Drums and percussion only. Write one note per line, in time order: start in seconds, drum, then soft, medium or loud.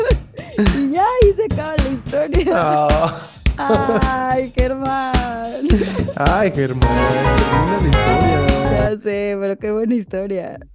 0.11 kick medium
0.11 closed hi-hat medium
0.11 muted conga medium
0.37 open hi-hat medium
0.37 muted conga medium
0.52 closed hi-hat medium
0.66 kick loud
0.66 snare loud
0.66 clap medium
0.66 closed hi-hat medium
0.66 high conga medium
0.95 open hi-hat medium
1.10 closed hi-hat soft
1.22 kick loud
1.22 closed hi-hat medium
1.22 muted conga soft
1.50 open hi-hat medium
1.50 muted conga soft
1.50 low conga medium
1.65 closed hi-hat soft
1.78 kick loud
1.78 snare medium
1.78 clap medium
1.78 closed hi-hat medium
1.78 high conga medium
1.93 high conga soft
2.06 snare soft
2.06 open hi-hat medium
2.06 high conga medium
2.21 closed hi-hat soft
2.34 kick medium
2.34 closed hi-hat medium
2.34 muted conga medium
2.62 open hi-hat medium
2.62 muted conga medium
2.76 closed hi-hat soft
2.90 kick medium
2.90 snare loud
2.90 clap medium
2.90 closed hi-hat medium
2.90 high conga medium
3.19 open hi-hat medium
3.34 closed hi-hat soft
3.46 kick loud
3.46 closed hi-hat medium
3.46 muted conga soft
3.74 open hi-hat medium
3.74 muted conga soft
3.74 low conga medium
3.90 closed hi-hat soft
4.01 kick loud
4.01 snare loud
4.01 clap medium
4.01 closed hi-hat medium
4.01 high conga medium
4.17 high conga soft
4.30 open hi-hat medium
4.30 high conga medium
4.45 closed hi-hat soft
4.58 kick medium
4.58 closed hi-hat medium
4.58 muted conga medium
4.85 open hi-hat medium
4.85 muted conga medium
5.01 closed hi-hat medium
5.14 kick loud
5.14 snare loud
5.14 clap medium
5.14 closed hi-hat medium
5.14 high conga medium
5.44 open hi-hat medium
5.58 closed hi-hat soft
5.70 kick loud
5.70 closed hi-hat medium
5.70 muted conga medium
5.98 open hi-hat medium
5.98 muted conga soft
5.98 low conga medium
6.13 closed hi-hat soft
6.25 kick loud
6.25 snare loud
6.25 clap medium
6.25 closed hi-hat medium
6.25 high conga medium
6.41 high conga medium
6.54 open hi-hat medium
6.54 high conga medium
6.69 closed hi-hat soft
6.82 kick loud
6.82 crash medium
6.82 muted conga medium
7.09 open hi-hat medium
7.09 muted conga medium
7.24 closed hi-hat medium
7.37 kick loud
7.37 snare loud
7.37 clap medium
7.37 closed hi-hat medium
7.37 high conga medium
7.67 open hi-hat medium
7.81 closed hi-hat soft
7.93 kick loud
7.93 closed hi-hat medium
7.93 muted conga medium
8.20 open hi-hat medium
8.20 muted conga soft
8.20 low conga medium
8.36 closed hi-hat medium
8.48 kick loud
8.48 snare loud
8.48 clap medium
8.48 closed hi-hat medium
8.48 high conga medium
8.76 open hi-hat medium
8.76 high conga medium